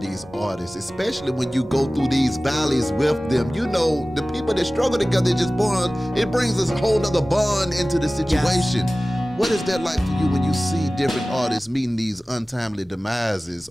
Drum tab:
HH |------|------|------|------|
SD |------|------|------|------|
BD |------|------|------|------|

HH |------|x-x-x-|x-x-x-|
SD |------|----o-|----o-|
BD |------|o-----|o-----|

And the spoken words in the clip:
these artists, especially when you go through these valleys with them, you know, the people that struggle together just born, it brings a whole nother bond into the situation. What is that like for you when you see different artists meeting these untimely demises?